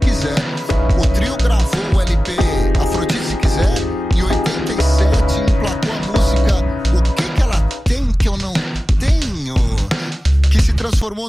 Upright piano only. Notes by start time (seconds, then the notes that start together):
Already playing: C#3 C#4 D#4 E4 B4
0.69 C#3 C#4 D#4 E4 B4
2.38 F3 C4 D#4 G4 G#4
2.75 F3 C4 D#4 G4 G#4
3.45 F3 C4 D#4 G4 G#4
4.30 F3 C4 D#4 G4 G#4
4.78 C#3 C#4 D#4 E4 B4
5.12 C#3 C#4 D#4 E4 B4
6.14 C#3 C#4 D#4 E4 B4